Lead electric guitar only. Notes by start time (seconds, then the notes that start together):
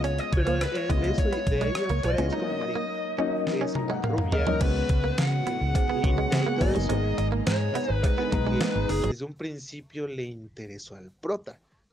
0.05 C#5
0.19 D#5
0.33 C#5
0.62 B4
0.77 C#5
0.91 D#5
1.19 C#5
2.05 D#5
4.33 A#4
4.62 B4
5.19 F#5
5.76 F#5
6.61 D#5
7.18 D#5
7.47 C#5
7.93 B4
8.04 B4
8.90 G#4